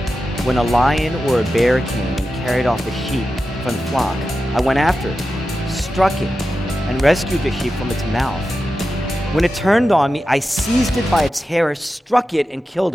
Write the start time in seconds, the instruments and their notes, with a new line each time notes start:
Already playing: overdriven electric guitar G2 D3, twelve-string acoustic guitar G4, clean electric guitar C5
0.06 fingered electric bass G1, overdriven electric guitar F3 G3 B3 G4, twelve-string acoustic guitar D4, kick, closed hi-hat
0.35 fingered electric bass G1, overdriven electric guitar F3 G3 B3 G4, snare, closed hi-hat
0.66 fingered electric bass G1, overdriven electric guitar F3 G3 B3 G4, twelve-string acoustic guitar D4, clean electric guitar F5, closed hi-hat
0.96 fingered electric bass C2, overdriven electric guitar C3 E3 G3 E4 G4, twelve-string acoustic guitar G3, clean electric guitar E5, kick, closed hi-hat
1.25 fingered electric bass E2, overdriven electric guitar G3 E4 G4, closed hi-hat
1.44 snare
1.57 fingered electric bass C2, overdriven electric guitar E3 G3 E4 G4, twelve-string acoustic guitar A3, snare, closed hi-hat
1.85 overdriven electric guitar G3 E4 G4, twelve-string acoustic guitar E4, clean electric guitar D5, closed hi-hat
1.90 fingered electric bass C2
2.17 fingered electric bass C2, overdriven electric guitar C3 E3 G3 E4 G4, twelve-string acoustic guitar G4, clean electric guitar C5, kick, closed hi-hat
2.46 fingered electric bass C2, overdriven electric guitar G3 E4 G4, twelve-string acoustic guitar E4, closed hi-hat
2.76 fingered electric bass C2, overdriven electric guitar E3 G3 E4 G4, twelve-string acoustic guitar A3, snare, closed hi-hat
3.06 fingered electric bass C2, overdriven electric guitar G3 E4 G4, twelve-string acoustic guitar E4, closed hi-hat
3.35 fingered electric bass C2, overdriven electric guitar C3 E3 G3 E4 G4, twelve-string acoustic guitar G3, clean electric guitar E5, kick, closed hi-hat
3.66 fingered electric bass E2, overdriven electric guitar G3 E4 G4, closed hi-hat
3.85 snare
3.98 fingered electric bass C2, overdriven electric guitar E3 G3 E4 G4, twelve-string acoustic guitar A3, snare, closed hi-hat
4.27 fingered electric bass C2, overdriven electric guitar G3 E4 G4, twelve-string acoustic guitar E4, clean electric guitar F5, closed hi-hat
4.59 fingered electric bass C2, overdriven electric guitar C3 E3 G3 E4 G4, twelve-string acoustic guitar G4, clean electric guitar E5, kick, closed hi-hat
4.86 fingered electric bass C2, overdriven electric guitar G3 E4 G4, twelve-string acoustic guitar E4, clean electric guitar A5, kick, closed hi-hat
5.16 fingered electric bass C2, overdriven electric guitar E3 G3 E4 G4, twelve-string acoustic guitar A3, snare, closed hi-hat
5.47 fingered electric bass A1, overdriven electric guitar G3 E4 G4, twelve-string acoustic guitar E4, closed hi-hat
5.77 fingered electric bass G1, overdriven electric guitar G2 D3 F3 G3 B3 G4, twelve-string acoustic guitar F3, clean electric guitar D5, kick, closed hi-hat
6.08 fingered electric bass C2, overdriven electric guitar F3 G3 B3 G4, closed hi-hat
6.38 fingered electric bass G1, overdriven electric guitar F3 G3 B3 G4, snare, closed hi-hat
6.68 fingered electric bass G1, overdriven electric guitar F3 G3 B3 G4, twelve-string acoustic guitar D4, clean electric guitar E5, closed hi-hat
6.99 fingered electric bass G1, overdriven electric guitar G2 D3 F3 G3 B3 G4, twelve-string acoustic guitar G4, clean electric guitar F5, kick, closed hi-hat
7.29 fingered electric bass G1, overdriven electric guitar F3 G3 B3 G4, twelve-string acoustic guitar D4, closed hi-hat
7.59 fingered electric bass G1, overdriven electric guitar F3 G3 B3 G4, clean electric guitar F5, snare, closed hi-hat
7.89 fingered electric bass G1, overdriven electric guitar F3 G3 B3 G4, twelve-string acoustic guitar D4, closed hi-hat
8.19 fingered electric bass G1, overdriven electric guitar G2 D3 F3 G3 B3 G4, twelve-string acoustic guitar F3, clean electric guitar E5, kick, closed hi-hat
8.48 fingered electric bass C2, overdriven electric guitar F3 G3 B3 G4, clean electric guitar D5, closed hi-hat
8.79 fingered electric bass G1, overdriven electric guitar F3 G3 B3 G4, snare, closed hi-hat
9.08 fingered electric bass G1, overdriven electric guitar F3 G3 B3 G4, twelve-string acoustic guitar D4, closed hi-hat
9.27 clean electric guitar C5
9.40 clean electric guitar D5, kick, crash
10.57 fingered electric bass G1, overdriven electric guitar G2 D3 G3 B3 D4 B4, twelve-string acoustic guitar G3, clean electric guitar E5, kick, crash
10.87 fingered electric bass G1, overdriven electric guitar B3 D4 B4, twelve-string acoustic guitar B3, kick, tambourine
11.02 snare, tambourine
11.16 fingered electric bass G1, overdriven electric guitar G3 B3 D4 B4, twelve-string acoustic guitar G3, snare, tambourine, crash